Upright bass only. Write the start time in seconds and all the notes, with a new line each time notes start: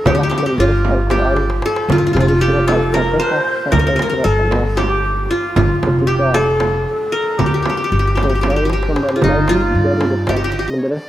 0.05 D2
0.58 G1
1.88 G1
2.14 F1
3.73 D2
4.25 G1
5.56 G1
5.83 F1
7.39 D2
7.92 G1
9.23 G1
9.75 G2
10.27 G1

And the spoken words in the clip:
telah menderas Al-Quran dari surat Al-Fatihah sampai surat An-Nas. Ketika selesai kembali lagi dari depan menderas